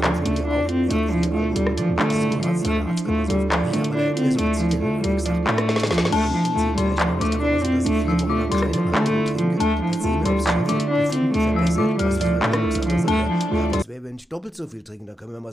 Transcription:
Already playing: 808-style bass D2, synth keys D4 E4 F4 A4
0.04 cello F3, synth keys D5, clap, closed hi-hat
0.15 808-style bass F2
0.25 808-style bass D2, cello A3, synth keys D4, closed hi-hat
0.36 closed hi-hat
0.47 cello D4, synth keys E4
0.58 808-style bass F2
0.69 cello C4, synth keys F4, closed hi-hat
0.90 808-style bass D2, cello A3, synth keys D4, closed hi-hat
1.13 cello F3, synth keys E4
1.23 closed hi-hat
1.34 cello A3, synth keys F4
1.56 808-style bass D2, cello G3, synth keys A4, closed hi-hat
1.67 cross-stick
1.78 808-style bass F3, cello F3, synth keys D5, closed hi-hat
1.89 808-style bass D2
1.99 808-style bass D3, cello A3, synth keys D4, clap
2.10 closed hi-hat
2.21 synth keys E4
2.32 closed hi-hat
2.43 cello F3, synth keys F4, closed hi-hat
2.65 808-style bass D2, cello A3, synth keys D4, closed hi-hat
2.86 cello F3, synth keys E4
2.97 closed hi-hat
3.08 808-style bass D2, cello A3, synth keys F4
3.30 808-style bass D2, cello G3, synth keys A4, closed hi-hat
3.52 cello F3, synth keys D5, clap, closed hi-hat
3.62 808-style bass D3
3.73 808-style bass D3, cello A3, synth keys D4, closed hi-hat
3.84 closed hi-hat
3.95 cello D4, synth keys E4
4.17 cello C4, synth keys F4, closed hi-hat
4.38 808-style bass D2, cello A3, synth keys D4, closed hi-hat
4.60 cello F3, synth keys E4
4.71 closed hi-hat
4.82 808-style bass D3, cello A3, synth keys F4
5.03 808-style bass D2, cello G3, synth keys A4, closed hi-hat
5.25 cello F3, synth keys D5, closed hi-hat
5.47 808-style bass A2, cello A3, synth keys D4, clap
5.58 cross-stick, closed hi-hat
5.68 synth keys E4, snare
5.76 snare, closed hi-hat
5.83 snare, closed hi-hat
5.91 808-style bass C2, cello F3, synth keys F4, snare, closed hi-hat
5.98 808-style bass A2, snare
6.05 snare
6.12 808-style bass D2, cello A3, synth keys D4, synth bell A5, closed hi-hat, crash
6.34 cello F3, synth keys E4
6.45 closed hi-hat
6.55 808-style bass D2, cello A3, synth keys F4
6.78 808-style bass D2, cello G3, synth keys A4, synth bell C6, closed hi-hat
6.99 cello F3, synth keys D5, clap, closed hi-hat
7.10 808-style bass F2
7.21 808-style bass D2, cello A3, synth keys D4, synth bell D6, closed hi-hat
7.32 closed hi-hat
7.43 cello D4, synth keys E4
7.54 808-style bass F2
7.64 cello C4, synth keys F4, closed hi-hat
7.86 808-style bass D2, cello A3, synth keys D4, closed hi-hat
8.08 cello F3, synth keys E4, synth bell E6
8.19 closed hi-hat
8.30 cello A3, synth keys F4, synth bell D6
8.51 808-style bass D2, cello G3, synth keys A4, synth bell C6, closed hi-hat
8.62 cross-stick
8.73 808-style bass F3, cello F3, synth keys D5, closed hi-hat
8.84 808-style bass D2
8.95 808-style bass D3, cello A3, synth keys D4, clap
9.06 closed hi-hat
9.17 synth keys E4
9.28 closed hi-hat
9.38 cello F3, synth keys F4, closed hi-hat
9.60 808-style bass D2, cello A3, synth keys D4, synth bell A5, closed hi-hat
9.82 cello F3, synth keys E4
9.93 closed hi-hat
10.03 808-style bass D2, cello A3, synth keys F4
10.25 808-style bass D2, cello G3, synth keys A4, synth bell C6, closed hi-hat
10.47 cello F3, synth keys D5, clap, closed hi-hat
10.58 808-style bass D3
10.69 808-style bass D3, cello A3, synth keys D4, synth bell D6, closed hi-hat
10.80 closed hi-hat
10.91 cello D4, synth keys E4
11.12 cello C4, synth keys F4, closed hi-hat
11.34 808-style bass D2, cello A3, synth keys D4, closed hi-hat
11.56 cello F3, synth keys E4, synth bell E6
11.67 closed hi-hat
11.78 808-style bass D3, cello A3, synth keys F4, synth bell D6
11.99 808-style bass D2, cello G3, synth keys A4, synth bell F6, closed hi-hat
12.21 cello F3, synth keys D5, closed hi-hat
12.43 808-style bass A2, cello A3, synth keys D4, clap
12.54 cross-stick, closed hi-hat
12.64 808-style bass C2, synth keys E4
12.75 808-style bass C2, closed hi-hat
12.83 cello F3, synth keys F4, closed hi-hat
12.90 closed hi-hat
12.97 808-style bass F3
13.07 808-style bass D2, string section F3 D4 A4 D5, cello A3, synth keys D4, synth bell A5, closed hi-hat
13.30 cello F3, synth keys E4
13.41 closed hi-hat
13.51 808-style bass D2, cello A3, synth keys F4
13.73 808-style bass D2, cello G3, synth keys A4, synth bell C6, closed hi-hat

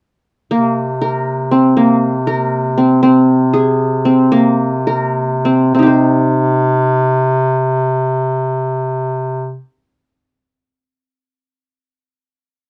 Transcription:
0.51 bass clarinet C3, qanun A#3
1.01 qanun A#4
1.52 qanun C4
1.77 bass clarinet C3, qanun A#3
2.27 qanun A#4
2.78 qanun C4
3.03 bass clarinet C3, qanun C4
3.53 qanun G#4
4.05 qanun C4
4.32 bass clarinet C3, qanun A#3
4.87 qanun A#4
5.45 qanun C4
5.74 bass clarinet C3, qanun C4
5.79 qanun D#4 G4
5.87 qanun C5

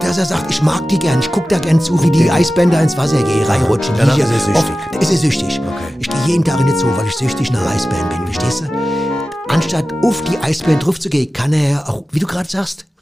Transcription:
Already playing: accordion F3 A#3 D4, flugelhorn F4
0.31 tuba D2, accordion F3 A#3 D4, flugelhorn G#4
0.70 tuba D#2, flugelhorn A#4
1.08 accordion F#3 A#3 D#4, trumpet F#4
1.28 trumpet F4
1.47 tuba F2, accordion F#3 A#3 D#4, trumpet D#4
1.72 flugelhorn B4
1.87 tuba F#2, flugelhorn A#4
2.26 accordion F#3 A#3 C#4
2.64 tuba C#2, accordion F#3 A#3 C#4, flugelhorn F#4
3.03 tuba D#2, flugelhorn G4
3.41 accordion G3 A#3 D#4
3.77 tuba D#2, accordion G3 A#3 D#4
4.00 flugelhorn A#4
4.17 tuba G#1, flugelhorn G#4
4.55 accordion G#3 C4 D#4
4.91 tuba C2, accordion G#3 C4 D#4, flugelhorn F#4
5.30 tuba C#2, flugelhorn F4
5.68 accordion G#3 C#4 F4
5.88 tuba B2
6.06 tuba A#2, accordion G#3 C#4 F4
6.26 tuba G#2, flugelhorn B4
6.45 tuba F#2, flugelhorn A#4
6.84 accordion A#3 C#4 F#4
7.17 flugelhorn F#4 G#4
7.22 tuba C#2, accordion A#3 C#4 F#4
7.56 flugelhorn G#4
7.60 tuba B1
7.97 accordion B3 D#4 F#4
8.33 tuba B1, accordion B3 D#4 F#4
8.49 flugelhorn B4
8.68 tuba C#2, flugelhorn A#4
9.08 accordion G#3 C#4 F4
9.26 flugelhorn G#4
9.45 tuba G#1, accordion G#3 C#4 F4, flugelhorn B4
9.65 flugelhorn A#4
9.78 flugelhorn B4
9.84 tuba D#2, flugelhorn A#4
10.24 accordion A#3 D#4 F#4
10.61 tuba A#1, accordion A#3 D#4 F#4

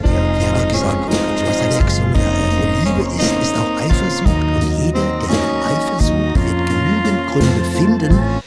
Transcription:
0.03 fingered electric bass F1, upright piano F3 G#3 C4, tenor saxophone D#4, tonewheel organ G#4 F5 C6, kick, closed hi-hat
0.40 upright piano F3 G#3 C4, closed hi-hat
0.74 upright piano F3 G#3 C4, tenor saxophone C#4, closed hi-hat
1.08 upright piano F3 G#3 C4, tenor saxophone D#4, closed hi-hat
1.13 snare
1.45 upright piano F3 G#3 C4, closed hi-hat
1.80 fingered electric bass F#1, upright piano F3 G#3 C4, tenor saxophone F4, kick, closed hi-hat
2.14 fingered electric bass F1, upright piano C#3 A#3 C4, tenor saxophone D#4, tonewheel organ A#4 C#5, kick, closed hi-hat
2.50 upright piano C#3 A#3 C4, closed hi-hat
2.85 upright piano C#3 A#3 C4, tenor saxophone C#4, closed hi-hat
3.19 upright piano C#3 A#3 C4, tenor saxophone D#4, snare, closed hi-hat
3.55 upright piano A#3 C4, closed hi-hat
3.90 fingered electric bass C#2, upright piano C#3 A#3 C4, tenor saxophone F4, kick, closed hi-hat
4.25 fingered electric bass D#2, upright piano F#3 A#3 D#4, tenor saxophone D#4, tonewheel organ F#4 D#5 A#5, kick, closed hi-hat
4.60 upright piano F#3 A#3 D#4, closed hi-hat
4.94 upright piano F#3 A#3 D#4, tenor saxophone C4, closed hi-hat
5.29 upright piano F#3 A#3 D#4, tenor saxophone C#4, snare, closed hi-hat
5.65 upright piano F#3 A#3 D#4, closed hi-hat
6.00 fingered electric bass D#2, upright piano F#3 A#3 D#4, tenor saxophone D#4, kick, closed hi-hat
6.35 fingered electric bass F2, upright piano F3 A#3 C#4, tonewheel organ F4 C#5, tenor saxophone F4, kick, closed hi-hat
6.70 upright piano F3 A#3 C#4, closed hi-hat
7.04 upright piano F3 A#3 C#4, closed hi-hat
7.39 fingered electric bass F2, upright piano F3 A3 C4, tonewheel organ C5 A5, snare, closed hi-hat
7.74 upright piano F3 A3 C4, closed hi-hat
8.08 fingered electric bass A1, upright piano F3 A3 C4, tenor saxophone C#4, kick, closed hi-hat

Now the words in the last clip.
Ja. Wie hat Ach, er die gesagt? waren gut, ganz schön Was hat feist. er gesungen da? Äh, wo Liebe ist, ist auch Eifersucht und jeder, der mit Eifersucht, wird genügend Gründe finden,